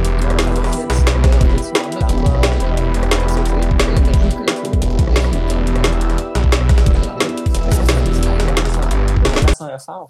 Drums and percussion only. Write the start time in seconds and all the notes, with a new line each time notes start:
0.05 closed hi-hat
0.22 closed hi-hat
0.30 cross-stick, closed hi-hat
0.39 snare, closed hi-hat
0.47 closed hi-hat
0.56 closed hi-hat
0.64 cross-stick, snare, closed hi-hat
0.73 closed hi-hat
0.90 snare, closed hi-hat
0.98 kick
1.07 snare, closed hi-hat
1.15 cross-stick
1.24 kick, cross-stick, snare, closed hi-hat
1.32 snare, closed hi-hat
1.41 kick, closed hi-hat
1.49 snare
1.58 closed hi-hat
1.75 snare, closed hi-hat
1.84 closed hi-hat
1.92 closed hi-hat
2.01 kick, closed hi-hat
2.09 closed hi-hat
2.18 closed hi-hat
2.26 kick, closed hi-hat
2.35 cross-stick
2.43 snare, closed hi-hat
2.52 cross-stick, snare
2.60 closed hi-hat
2.77 closed hi-hat
2.94 closed hi-hat
3.03 cross-stick, closed hi-hat
3.11 snare, closed hi-hat
3.20 closed hi-hat
3.28 closed hi-hat
3.37 cross-stick, snare, closed hi-hat
3.45 closed hi-hat
3.62 closed hi-hat
3.71 kick
3.80 snare, closed hi-hat
3.88 cross-stick
3.97 kick, cross-stick, closed hi-hat
4.05 closed hi-hat
4.14 kick, closed hi-hat
4.22 snare
4.31 closed hi-hat
4.48 snare, closed hi-hat
4.56 closed hi-hat
4.65 closed hi-hat
4.73 kick, closed hi-hat
4.82 closed hi-hat
4.90 closed hi-hat
4.99 kick, closed hi-hat
5.07 cross-stick
5.16 snare, closed hi-hat
5.24 cross-stick, snare
5.33 closed hi-hat
5.50 closed hi-hat
5.67 closed hi-hat
5.76 cross-stick, closed hi-hat
5.84 snare, closed hi-hat
5.93 closed hi-hat
6.01 closed hi-hat
6.10 cross-stick, snare, closed hi-hat
6.18 closed hi-hat
6.35 snare, closed hi-hat
6.44 kick
6.52 snare, closed hi-hat
6.61 cross-stick
6.69 kick, cross-stick, snare, closed hi-hat
6.78 snare, closed hi-hat
6.86 kick, closed hi-hat
6.95 snare
7.03 closed hi-hat
7.20 snare, closed hi-hat
7.29 closed hi-hat
7.37 closed hi-hat
7.46 kick, closed hi-hat
7.55 closed hi-hat
7.63 closed hi-hat
7.72 kick, snare, closed hi-hat
7.80 cross-stick
7.89 snare, closed hi-hat
7.97 cross-stick, snare
8.06 closed hi-hat
8.23 closed hi-hat
8.40 snare, closed hi-hat
8.48 cross-stick, closed hi-hat
8.57 snare, closed hi-hat
8.65 snare, closed hi-hat
8.74 closed hi-hat
8.82 cross-stick, closed hi-hat
8.91 closed hi-hat
9.08 closed hi-hat
9.16 kick
9.25 snare, closed hi-hat
9.29 snare, closed hi-hat
9.34 snare, closed hi-hat
9.36 snare, closed hi-hat
9.42 kick, closed hi-hat
9.48 snare, closed hi-hat